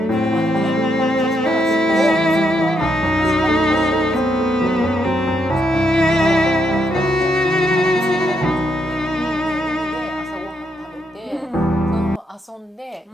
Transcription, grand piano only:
0.00 0.14 F#3 soft
0.00 0.13 A3 soft
0.00 0.13 D4 soft
0.09 2.75 A2 medium
0.32 0.68 E3 soft
0.54 0.90 G3 soft
0.76 1.13 A3 soft
0.99 1.36 C4 soft
1.22 1.59 A3 soft
1.44 1.81 C4 soft
1.68 2.04 A3 soft
1.89 2.26 G3 soft
2.12 2.48 E3 soft
2.35 2.71 G3 soft
2.58 2.80 E3 soft
2.80 5.47 B1 medium
3.03 3.38 F#2 soft
3.24 3.60 F#3 soft
3.48 3.84 A3 soft
3.70 4.06 C4 soft
3.92 4.29 A3 soft
4.16 4.52 C4 soft
4.39 4.75 A3 soft
4.61 4.97 F#3 soft
4.83 5.19 F#2 soft
5.05 5.41 F#3 soft
5.27 5.50 F#2 soft
5.49 6.90 C2 medium
5.74 6.12 G2 soft
5.97 6.36 E3 soft
6.20 6.60 G3 soft
6.44 6.85 C4 soft
6.69 6.94 G3 soft
6.94 8.40 C#2 soft
7.20 7.59 C#3 soft
7.45 7.84 E3 soft
7.70 8.10 F#3 soft
7.95 8.35 A#3 soft
8.21 8.46 E4 soft
8.40 11.49 B1 soft
8.40 11.49 D#3 soft
8.40 11.50 F#3 soft
8.44 11.51 B3 soft
11.54 12.16 E1 soft
11.54 12.16 E2 soft
11.54 12.16 E3 soft
11.54 12.16 G3 soft
11.54 12.16 B3 soft

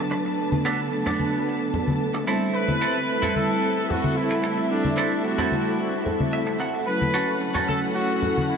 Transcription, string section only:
0.00 2.24 D4 medium
0.00 2.24 B4 medium
0.00 2.24 A5 medium
2.28 6.83 C4 medium
2.28 8.57 A4 medium
2.28 6.83 E5 medium
6.87 8.57 C#4 medium
6.87 8.57 F#5 medium

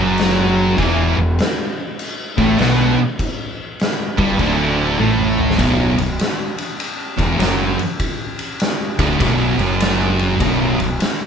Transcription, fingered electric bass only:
0.00 0.75 F#1 loud
0.78 1.15 E1 loud
1.18 1.37 E1 medium
2.38 2.57 A1 loud
2.59 2.95 B1 medium
4.18 4.38 G1 loud
4.39 4.95 D1 loud
4.99 5.55 A1 medium
5.59 5.96 B0 loud
5.99 6.18 B0 medium
7.19 7.38 E1 medium
7.39 7.75 F#1 medium
8.99 9.18 D1 medium
9.20 9.56 B0 medium
9.58 10.35 F#1 loud
10.40 10.76 B0 loud
10.78 10.98 B0 medium

